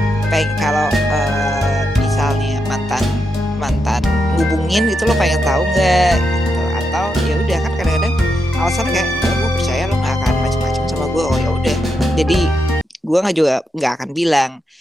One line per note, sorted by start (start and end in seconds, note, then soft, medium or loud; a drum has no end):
0.00 0.88 G#1 medium
0.00 0.55 G#3 medium
0.00 0.24 A#4 medium
0.00 2.61 G#5 loud
0.22 0.90 D#4 medium
0.22 0.59 C5 medium
0.22 ride soft
0.57 1.25 G#3 medium
0.57 0.91 D5 loud
0.57 ride soft
0.91 1.57 G1 medium
0.91 1.60 D#4 medium
0.91 1.28 D#5 loud
0.91 snare loud
0.91 ride medium
1.26 2.61 G#3 medium
1.26 1.62 C5 medium
1.26 ride soft
1.61 1.94 G1 medium
1.61 2.29 D#4 medium
1.61 1.98 A#4 medium
1.61 ride soft
1.95 2.96 G#1 medium
1.95 4.00 C3 medium
1.95 2.97 G#4 medium
1.95 kick loud
1.95 ride medium
2.30 2.98 D#4 medium
2.30 ride soft
2.64 3.33 G#3 medium
2.64 2.97 A#5 medium
2.64 ride soft
2.99 3.65 G1 medium
2.99 3.67 D#4 medium
2.99 3.69 G#5 medium
2.99 snare medium
2.99 ride medium
3.34 4.02 G#3 medium
3.34 ride soft
3.68 4.01 D2 medium
3.68 4.02 D#4 soft
3.68 kick medium
3.68 ride soft
4.03 5.04 D#2 loud
4.03 6.07 G3 medium
4.03 4.37 A#4 medium
4.03 4.69 G5 medium
4.03 kick loud
4.03 ride medium
4.38 5.05 A#3 medium
4.38 4.49 C5 medium
4.38 ride soft
4.73 6.07 D#4 medium
4.73 5.08 D5 medium
4.73 7.81 A#5 loud
4.73 ride soft
5.06 5.72 D2 medium
5.06 5.75 A#3 medium
5.06 5.40 D#5 loud
5.06 snare loud
5.06 ride medium
5.42 6.77 G4 medium
5.42 6.07 D#5 medium
5.42 ride soft
5.76 6.09 D2 medium
5.76 6.45 A#3 medium
5.76 ride soft
6.11 7.11 D#2 loud
6.11 8.15 A#2 medium
6.11 7.12 C5 loud
6.11 kick loud
6.11 ride medium
6.46 7.14 A#3 medium
6.46 ride soft
6.81 8.15 D#4 medium
6.81 ride soft
7.14 7.80 D2 medium
7.14 7.83 A#3 soft
7.14 7.89 A#4 medium
7.14 snare loud
7.14 ride medium
7.50 8.17 G4 medium
7.50 ride soft
7.84 8.17 D#2 medium
7.84 8.18 A#3 medium
7.84 8.19 D#6 loud
7.84 kick medium
7.84 ride soft
8.18 9.19 F1 medium
8.18 8.87 F3 medium
8.18 8.28 A#4 medium
8.18 9.88 D6 loud
8.18 kick loud
8.18 ride medium
8.53 9.21 C4 medium
8.53 8.87 C5 medium
8.53 ride soft
8.87 9.56 F3 medium
8.87 9.23 D5 medium
8.87 ride soft
9.22 9.88 F1 medium
9.22 9.90 C4 medium
9.22 10.29 C5 medium
9.22 snare loud
9.22 ride medium
9.57 10.92 F3 medium
9.57 ride soft
9.91 10.24 G1 medium
9.91 10.59 C4 medium
9.91 10.92 C6 loud
9.91 ride soft
10.26 11.26 F1 medium
10.26 12.30 C3 medium
10.26 11.62 G#4 medium
10.26 kick loud
10.26 ride medium
10.61 11.28 C4 medium
10.61 ride soft
10.95 11.62 F3 medium
10.95 11.95 C6 medium
10.95 ride soft
11.30 11.95 F1 medium
11.30 11.98 C4 medium
11.30 snare medium
11.64 12.32 F3 medium
11.64 snare medium
11.84 snare medium
11.99 12.32 D2 medium
11.99 12.33 C4 medium
11.99 snare loud
12.28 12.34 G#4 medium
12.34 12.81 D#2 medium
12.34 12.81 A#3 medium
12.34 12.81 D#4 medium
12.34 12.70 G4 medium
12.34 12.81 G5 medium
12.34 12.81 A#5 loud
12.34 kick loud
12.34 ride medium
12.68 12.81 A#3 soft
12.68 12.81 A#4 medium
12.68 ride soft